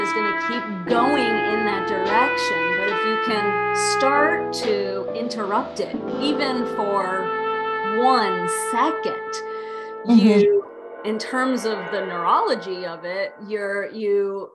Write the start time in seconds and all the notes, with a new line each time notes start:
Already playing: A1 D3 F3 A3 C4 D4 E4
0.51 snare
0.86 E1 E3 F3 D4, brush sweep, snare
0.91 F4 G#4
1.70 A4
2.05 brush sweep, snare, hi-hat pedal
2.10 B4
2.86 muted upright bass stroke, snare
2.91 A4
3.28 B1, brush sweep
3.36 G#4
4.14 B3 E4 G#4
4.61 B4, brush sweep, snare, hi-hat pedal
5.08 D2 D5
5.56 E2 E5
5.94 A2
6.00 G3
6.06 A1 B3, kick, ride
6.11 C4 A4
6.19 A4
7.08 cymbal swell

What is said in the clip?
is going to keep going in that direction. But if you can start to interrupt it, even for one second mm-hmm. you in terms of the neurology of it you're you